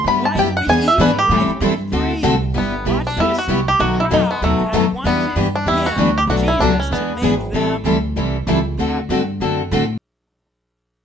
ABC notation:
X:1
M:4/4
L:1/8
Q:"Swing" 1/4=192
K:G
V:1 name="Five-string banjo"
b a g f ^g e B =G- | G2 z6 | B,2 z D E F2 G | F E ^D B, A,3 z |
B,2 z D E F2 G | F E D ^C B,3 z | z8 | z8 |]
V:2 name="Steel-string acoustic guitar"
[G,B,EG] z [G,B,EG] z [E,B,D^G] z [E,B,DG] z | [E,G,CEA] z [E,G,CEA] z [D,A,CFA] z [D,A,CFA] z | [G,B,EG] z [G,B,EG] z [G,B,EG] z [G,B,EG] z | [B,,F,A,^DF] z [B,,F,A,DF] z [B,,F,A,DF] z [B,,F,A,DF] z |
[E,B,DG] z [E,B,DG] z [E,B,DG] z [E,B,DG] z | [B,,F,A,DF] z [B,,F,A,DF] z [E,B,D^G] z [E,B,DG] z | [E,G,CEA] z [E,G,CEA] z [E,G,CEA] z [E,G,CEA] z | [D,A,CFA] z [D,A,CFA] z [D,A,CFA] z [D,A,CFA] z |]
V:3 name="Steel-string acoustic guitar"
[G,B,EG] z [G,B,EG] z [E,B,D^GB] z [E,B,DGB] z | [E,G,CEA] z [E,G,CEA] z [D,A,CFA] z [D,A,CFA] z | [G,B,EG] z [G,B,EG] z [G,B,EG] z [G,B,EG] z | [B,,^D,F,B,^DA] z [B,,D,F,B,DA] z [B,,D,F,B,DA] z [B,,D,F,B,DA] z |
[E,G,DEB] z [E,G,DEB] z [E,G,DEB] z [E,G,DEB] z | [B,,F,A,DFB] z [B,,F,A,DFB] z [E,B,D^GB] z [E,B,DGB] z | [E,G,CEA] z [E,G,CEA] z [E,G,CEA] z [E,G,CEA] z | [D,A,CFA] z [D,A,CFA] z [D,A,CFA] z [D,A,CFA] z |]
V:4 name="Upright bass" clef=bass
G,,2 F,,2 E,,2 ^G,,2 | A,, z G,,2 D,,2 C,,2 | G,,,2 B,,,2 E,,2 C,,2 | B,,,2 E,,2 ^D,, z F,, z |
E,,2 G,,2 E,,2 D,,2 | B,,,2 ^C,,2 E,,2 ^G,,,2 | A,,,2 D,,2 C,,2 ^C,,2 | D,,2 G,,2 F,,2 A,,2 |]